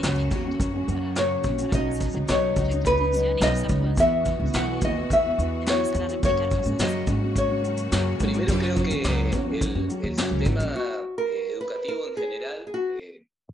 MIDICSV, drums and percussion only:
0, 0, Header, 1, 2, 480
1, 0, Start_track
1, 0, Tempo, 563910
1, 1467, Time_signature, 4, 2, 24, 8
1, 11062, End_track
2, 0, Start_track
2, 0, Title_t, "Drums"
2, 26, Note_on_c, 9, 82, 73
2, 30, Note_on_c, 9, 38, 93
2, 33, Note_on_c, 9, 39, 86
2, 112, Note_off_c, 9, 82, 0
2, 115, Note_off_c, 9, 38, 0
2, 118, Note_off_c, 9, 39, 0
2, 264, Note_on_c, 9, 82, 46
2, 266, Note_on_c, 9, 36, 90
2, 349, Note_off_c, 9, 82, 0
2, 352, Note_off_c, 9, 36, 0
2, 509, Note_on_c, 9, 36, 86
2, 515, Note_on_c, 9, 82, 75
2, 594, Note_off_c, 9, 36, 0
2, 600, Note_off_c, 9, 82, 0
2, 752, Note_on_c, 9, 82, 46
2, 838, Note_off_c, 9, 82, 0
2, 987, Note_on_c, 9, 82, 78
2, 988, Note_on_c, 9, 38, 91
2, 996, Note_on_c, 9, 39, 86
2, 1072, Note_off_c, 9, 82, 0
2, 1073, Note_off_c, 9, 38, 0
2, 1081, Note_off_c, 9, 39, 0
2, 1223, Note_on_c, 9, 82, 55
2, 1228, Note_on_c, 9, 36, 87
2, 1308, Note_off_c, 9, 82, 0
2, 1314, Note_off_c, 9, 36, 0
2, 1349, Note_on_c, 9, 82, 55
2, 1434, Note_off_c, 9, 82, 0
2, 1467, Note_on_c, 9, 36, 106
2, 1468, Note_on_c, 9, 82, 67
2, 1552, Note_off_c, 9, 36, 0
2, 1553, Note_off_c, 9, 82, 0
2, 1705, Note_on_c, 9, 82, 50
2, 1708, Note_on_c, 9, 36, 89
2, 1790, Note_off_c, 9, 82, 0
2, 1793, Note_off_c, 9, 36, 0
2, 1942, Note_on_c, 9, 82, 83
2, 1946, Note_on_c, 9, 38, 100
2, 1953, Note_on_c, 9, 39, 89
2, 2027, Note_off_c, 9, 82, 0
2, 2031, Note_off_c, 9, 38, 0
2, 2038, Note_off_c, 9, 39, 0
2, 2180, Note_on_c, 9, 82, 48
2, 2183, Note_on_c, 9, 36, 98
2, 2265, Note_off_c, 9, 82, 0
2, 2268, Note_off_c, 9, 36, 0
2, 2310, Note_on_c, 9, 82, 48
2, 2395, Note_off_c, 9, 82, 0
2, 2425, Note_on_c, 9, 36, 90
2, 2431, Note_on_c, 9, 82, 72
2, 2510, Note_off_c, 9, 36, 0
2, 2516, Note_off_c, 9, 82, 0
2, 2670, Note_on_c, 9, 82, 46
2, 2756, Note_off_c, 9, 82, 0
2, 2905, Note_on_c, 9, 82, 77
2, 2907, Note_on_c, 9, 38, 100
2, 2911, Note_on_c, 9, 39, 87
2, 2991, Note_off_c, 9, 82, 0
2, 2992, Note_off_c, 9, 38, 0
2, 2997, Note_off_c, 9, 39, 0
2, 3139, Note_on_c, 9, 82, 57
2, 3145, Note_on_c, 9, 36, 91
2, 3225, Note_off_c, 9, 82, 0
2, 3231, Note_off_c, 9, 36, 0
2, 3382, Note_on_c, 9, 82, 66
2, 3383, Note_on_c, 9, 36, 104
2, 3467, Note_off_c, 9, 82, 0
2, 3468, Note_off_c, 9, 36, 0
2, 3620, Note_on_c, 9, 82, 51
2, 3625, Note_on_c, 9, 36, 92
2, 3705, Note_off_c, 9, 82, 0
2, 3710, Note_off_c, 9, 36, 0
2, 3861, Note_on_c, 9, 82, 76
2, 3865, Note_on_c, 9, 38, 102
2, 3871, Note_on_c, 9, 39, 95
2, 3946, Note_off_c, 9, 82, 0
2, 3950, Note_off_c, 9, 38, 0
2, 3956, Note_off_c, 9, 39, 0
2, 4096, Note_on_c, 9, 82, 51
2, 4101, Note_on_c, 9, 36, 98
2, 4182, Note_off_c, 9, 82, 0
2, 4186, Note_off_c, 9, 36, 0
2, 4344, Note_on_c, 9, 36, 86
2, 4349, Note_on_c, 9, 82, 69
2, 4429, Note_off_c, 9, 36, 0
2, 4434, Note_off_c, 9, 82, 0
2, 4591, Note_on_c, 9, 82, 49
2, 4676, Note_off_c, 9, 82, 0
2, 4827, Note_on_c, 9, 82, 77
2, 4828, Note_on_c, 9, 38, 100
2, 4828, Note_on_c, 9, 39, 93
2, 4912, Note_off_c, 9, 82, 0
2, 4913, Note_off_c, 9, 38, 0
2, 4913, Note_off_c, 9, 39, 0
2, 5061, Note_on_c, 9, 82, 53
2, 5146, Note_off_c, 9, 82, 0
2, 5186, Note_on_c, 9, 82, 55
2, 5271, Note_off_c, 9, 82, 0
2, 5304, Note_on_c, 9, 36, 110
2, 5304, Note_on_c, 9, 82, 65
2, 5389, Note_off_c, 9, 36, 0
2, 5389, Note_off_c, 9, 82, 0
2, 5541, Note_on_c, 9, 82, 49
2, 5545, Note_on_c, 9, 36, 91
2, 5626, Note_off_c, 9, 82, 0
2, 5630, Note_off_c, 9, 36, 0
2, 5780, Note_on_c, 9, 82, 75
2, 5784, Note_on_c, 9, 38, 102
2, 5790, Note_on_c, 9, 39, 91
2, 5865, Note_off_c, 9, 82, 0
2, 5869, Note_off_c, 9, 38, 0
2, 5875, Note_off_c, 9, 39, 0
2, 6017, Note_on_c, 9, 82, 54
2, 6020, Note_on_c, 9, 36, 92
2, 6102, Note_off_c, 9, 82, 0
2, 6105, Note_off_c, 9, 36, 0
2, 6262, Note_on_c, 9, 36, 88
2, 6265, Note_on_c, 9, 82, 72
2, 6347, Note_off_c, 9, 36, 0
2, 6350, Note_off_c, 9, 82, 0
2, 6508, Note_on_c, 9, 82, 47
2, 6593, Note_off_c, 9, 82, 0
2, 6616, Note_on_c, 9, 82, 64
2, 6702, Note_off_c, 9, 82, 0
2, 6742, Note_on_c, 9, 82, 81
2, 6743, Note_on_c, 9, 38, 96
2, 6748, Note_on_c, 9, 39, 95
2, 6827, Note_off_c, 9, 82, 0
2, 6828, Note_off_c, 9, 38, 0
2, 6833, Note_off_c, 9, 39, 0
2, 6977, Note_on_c, 9, 82, 57
2, 6983, Note_on_c, 9, 36, 90
2, 7062, Note_off_c, 9, 82, 0
2, 7068, Note_off_c, 9, 36, 0
2, 7099, Note_on_c, 9, 82, 52
2, 7184, Note_off_c, 9, 82, 0
2, 7219, Note_on_c, 9, 82, 67
2, 7221, Note_on_c, 9, 36, 105
2, 7304, Note_off_c, 9, 82, 0
2, 7306, Note_off_c, 9, 36, 0
2, 7338, Note_on_c, 9, 38, 41
2, 7423, Note_off_c, 9, 38, 0
2, 7458, Note_on_c, 9, 82, 49
2, 7463, Note_on_c, 9, 36, 93
2, 7543, Note_off_c, 9, 82, 0
2, 7548, Note_off_c, 9, 36, 0
2, 7578, Note_on_c, 9, 82, 60
2, 7664, Note_off_c, 9, 82, 0
2, 7695, Note_on_c, 9, 82, 83
2, 7699, Note_on_c, 9, 38, 96
2, 7708, Note_on_c, 9, 39, 88
2, 7780, Note_off_c, 9, 82, 0
2, 7784, Note_off_c, 9, 38, 0
2, 7794, Note_off_c, 9, 39, 0
2, 7934, Note_on_c, 9, 82, 46
2, 7939, Note_on_c, 9, 36, 94
2, 8019, Note_off_c, 9, 82, 0
2, 8025, Note_off_c, 9, 36, 0
2, 8182, Note_on_c, 9, 36, 85
2, 8184, Note_on_c, 9, 82, 71
2, 8267, Note_off_c, 9, 36, 0
2, 8270, Note_off_c, 9, 82, 0
2, 8426, Note_on_c, 9, 82, 54
2, 8511, Note_off_c, 9, 82, 0
2, 8664, Note_on_c, 9, 82, 80
2, 8665, Note_on_c, 9, 38, 98
2, 8668, Note_on_c, 9, 39, 92
2, 8749, Note_off_c, 9, 82, 0
2, 8750, Note_off_c, 9, 38, 0
2, 8753, Note_off_c, 9, 39, 0
2, 8898, Note_on_c, 9, 82, 55
2, 8904, Note_on_c, 9, 36, 84
2, 8983, Note_off_c, 9, 82, 0
2, 8990, Note_off_c, 9, 36, 0
2, 9023, Note_on_c, 9, 82, 54
2, 9108, Note_off_c, 9, 82, 0
2, 11062, End_track
0, 0, End_of_file